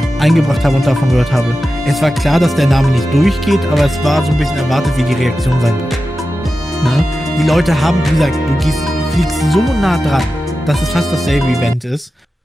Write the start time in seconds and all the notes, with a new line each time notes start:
Already playing: A#1 D3 F3 A#3 D4 F4
0.02 D3 D5, kick, shaker
0.16 F3
0.29 D4, low woodblock, shaker
0.43 D3, shaker
0.56 F4 F5, kick
0.70 D4, shaker
0.83 D3 D5, shaker
0.96 F3, low woodblock
1.10 D4, kick, shaker
1.23 D3
1.37 F4, shaker
1.50 D4
1.63 D3 F5, kick, low woodblock, shaker
1.77 F3
1.90 D4, shaker
2.04 D3
2.17 F2 F3 G#3 C4 F5, kick, low woodblock, shaker
2.31 G#3
2.44 F4 D5, shaker
2.57 F3, shaker
2.71 G#4, kick
2.84 F4, low woodblock, shaker
2.97 F3 C5, shaker
3.11 G#3
3.24 F4, kick, shaker
3.38 F3
3.51 G#4, low woodblock, shaker
3.64 F4
3.78 F3 F5, kick, clap, shaker
3.91 G#3
4.04 F4, shaker
4.18 F3, low woodblock
4.31 D4 G#4 F5, kick, shaker
4.45 F4
4.58 F3 D5, shaker
4.71 G#3, shaker
4.84 F4, kick, low woodblock
4.98 F3, shaker
5.11 G#4 C5, shaker
5.25 F4
5.38 F3, kick, shaker
5.51 G#3, low woodblock
5.65 F4, shaker
5.78 F3
5.91 G#4, kick, clap, shaker
6.05 F4
6.18 F3, low woodblock, shaker
6.32 G#3
6.45 D#2 D#3 D#4 A#4 D#5, kick, shaker
6.58 D#3
6.72 F4, shaker
6.85 D#4, low woodblock, shaker
6.99 D#3 F5, kick
7.12 F3, shaker
7.26 D#4, shaker
7.39 D#3
7.52 F4 D5, kick, low woodblock, shaker
7.66 D#4
7.79 D#3, shaker
7.93 F3
8.06 D#4 C5, kick, clap, shaker
8.20 D#3, low woodblock
8.33 F4, shaker
8.47 D#4
8.60 D#3 D#5, kick, shaker
8.73 F3
8.87 D#4, low woodblock, shaker
9.00 D#3, shaker
9.13 F4 F5, kick
9.27 D#4, shaker
9.40 D#3 G5, shaker
9.53 F3, low woodblock
9.67 D#4, kick, shaker
9.80 D#3
9.93 D#4, shaker
10.07 A#4, shaker
10.21 F4, kick, clap, low woodblock, shaker
10.34 A#4
10.47 F3, shaker
10.61 F4
10.74 F2 F3 G#3 C4 F4 D#5, kick, low woodblock, shaker
10.88 G#3
11.01 F4, shaker
11.14 F3, shaker
11.27 G#4 F5, kick
11.41 F4, low woodblock, shaker
11.54 F3, shaker
11.68 G#3